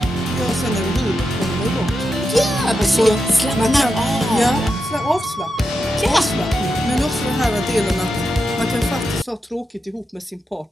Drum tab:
CC |----------------|----------------|--------x-------|x---------------|
HH |x-xxx-xxx-xxx-x-|x-xxx-x-x-xxx-xx|x-xxx-xx--------|--x-x-x-xxx-xxxx|
SD |-o--o-------o---|-o--o-------o---|-o--o-----------|----o----o--o---|
BD |o-------o-o-----|o-------o-------|o-------o-------|o---o---o---o---|

CC |----------------|
HH |xxx-xxxxxxxxxxxx|
SD |----o----o--o---|
BD |o---o---o---o---|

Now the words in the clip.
Ja, sen är det humor kommer man ju långt med. Ja, Alltså, precis! Slappna man kan- av! Ja, sla- avslappning. Ja. avslappning. Men också den här delen att man kan faktiskt ha tråkigt ihop med sin partner.